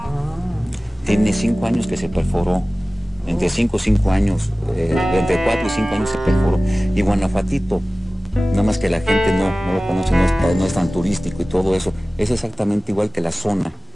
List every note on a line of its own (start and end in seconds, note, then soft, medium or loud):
0.05 2.08 B1 medium
1.08 4.20 F#3 soft
1.08 4.20 A3 soft
1.08 4.21 D4 soft
2.13 3.83 F#1 medium
3.87 4.18 G#1 medium
4.20 6.23 A1 medium
4.92 6.26 C4 soft
4.92 6.28 E4 soft
4.96 5.32 F#3 medium
5.30 5.66 E3 medium
5.65 6.01 D3 medium
6.00 6.54 C3 medium
6.26 8.29 G#1 medium
6.26 8.34 F#3 soft
6.26 8.34 C4 soft
6.26 8.34 D4 soft
8.33 9.67 G1 medium
8.33 10.41 B3 soft
8.38 10.42 E4 soft
9.07 9.44 A3 medium
9.42 9.79 G3 medium
9.71 10.03 A1 soft
9.78 10.09 F#3 medium
10.05 10.37 F1 medium
10.12 10.45 E3 medium
10.39 12.42 E1 medium
10.39 12.42 E3 soft
10.39 12.42 C4 soft
10.39 12.42 D4 soft
10.44 12.42 G#4 soft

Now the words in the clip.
Ah. Tiene cinco años que se perforó. Entre cinco y cinco años, eh, entre cuatro y cinco años se perforó. Y Guanajuatito, nada más que la gente no, no lo conoce, no, está- no es tan turístico y todo eso, es exactamente igual que la zona,